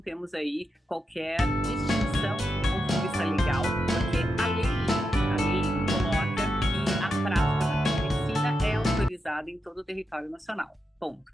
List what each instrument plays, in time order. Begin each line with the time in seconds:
1.39 fingered electric bass G1, clean electric guitar G2 A4, kick, closed hi-hat
1.64 clean electric guitar G3, closed hi-hat
1.78 fingered electric bass F#1
1.89 clean electric guitar C#4 C#5, snare, closed hi-hat
2.01 kick
2.14 fingered electric bass D2, clean electric guitar F#4 C#5, kick, closed hi-hat
2.39 fingered electric bass G1, clean electric guitar A4 B4, closed hi-hat
2.64 clean electric guitar F#4 C#5, kick, closed hi-hat
2.77 fingered electric bass D2
2.89 clean electric guitar C#4, snare, closed hi-hat
3.14 fingered electric bass G2, clean electric guitar F#4 D5, closed hi-hat
3.38 fingered electric bass F1, clean electric guitar F3 C5, kick, closed hi-hat
3.52 snare
3.63 clean electric guitar A3 B4, closed hi-hat
3.76 fingered electric bass F1
3.88 clean electric guitar E4 C5, snare, closed hi-hat
4.01 kick
4.13 fingered electric bass E1, clean electric guitar F4, kick, closed hi-hat
4.38 fingered electric bass F2, clean electric guitar A4 B4, closed hi-hat
4.63 clean electric guitar F4 G4, kick, closed hi-hat
4.76 fingered electric bass F1
4.88 clean electric guitar E4 A4, snare, closed hi-hat
5.13 fingered electric bass G1, clean electric guitar G2 G3 C#4 F#4 B4 D5, kick, closed hi-hat
5.38 fingered electric bass G1, clean electric guitar G3 A4, closed hi-hat
5.63 clean electric guitar C#4, closed hi-hat
5.75 fingered electric bass F#1
5.88 clean electric guitar F#4 C#5, snare, closed hi-hat
6.00 kick
6.12 fingered electric bass D2, clean electric guitar B4 C#5, kick, closed hi-hat
6.37 fingered electric bass G1, clean electric guitar F#4 A4, closed hi-hat
6.62 clean electric guitar C#4 C#5, kick, closed hi-hat
6.75 fingered electric bass D2
6.86 clean electric guitar F#4, snare, closed hi-hat
7.11 fingered electric bass G2, clean electric guitar G2 D5, closed hi-hat
7.36 fingered electric bass D2, clean electric guitar D3 A3 C#4 F#4 A4 C#5, kick, closed hi-hat
7.61 clean electric guitar A3 B4, closed hi-hat
7.74 fingered electric bass D2
7.85 clean electric guitar C#4 C#5, snare, closed hi-hat
7.98 kick
8.10 fingered electric bass C#2, clean electric guitar F#4, kick, closed hi-hat
8.35 fingered electric bass D3, clean electric guitar A4, closed hi-hat
8.60 clean electric guitar F#4 G4, kick, closed hi-hat
8.73 fingered electric bass A1
8.84 fingered electric bass B1, clean electric guitar E3 A4, snare, closed hi-hat
8.97 kick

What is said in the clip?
temos aí qualquer distinção do ponto de vista legal, porque a lei a lei coloca que a prática da telemedicina é autorizada em todo o território nacional ponto.